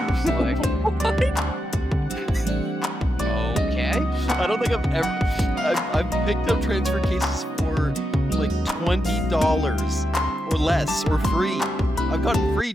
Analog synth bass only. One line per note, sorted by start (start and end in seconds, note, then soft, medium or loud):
0.09 0.25 B1 loud
0.27 0.60 C2 loud
0.64 1.51 D2 loud
1.74 1.90 D2 medium
1.92 2.08 D3 loud
2.10 2.17 A1 medium
2.29 2.61 A1 loud
3.01 3.18 B1 loud
3.20 3.53 B1 medium
3.56 4.44 C#2 loud
4.66 4.83 C#2 medium
4.84 5.01 C#3 loud
5.03 5.10 G#1 medium
5.21 5.54 G#1 medium
5.94 6.11 A#1 loud
6.13 6.45 B1 medium
6.49 7.36 C#2 loud
7.59 7.75 C#2 medium
7.77 7.93 C#3 loud
8.14 8.30 C#3 loud
8.32 8.48 C#2 medium
8.50 8.67 D#2 medium
8.87 9.03 B1 loud
9.05 9.21 A#1 medium
9.23 9.40 B1 loud
9.42 10.29 D2 loud
10.52 10.68 D2 medium
10.70 10.86 D3 loud
10.88 10.95 A1 medium
11.07 11.39 A1 medium
11.80 11.96 B1 medium
11.98 12.31 C2 medium
12.35 12.61 D2 loud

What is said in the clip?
I was like, okay. I don't think I've ever. I've, I've picked up transfer cases for like twenty dollars or less or free. I've gotten free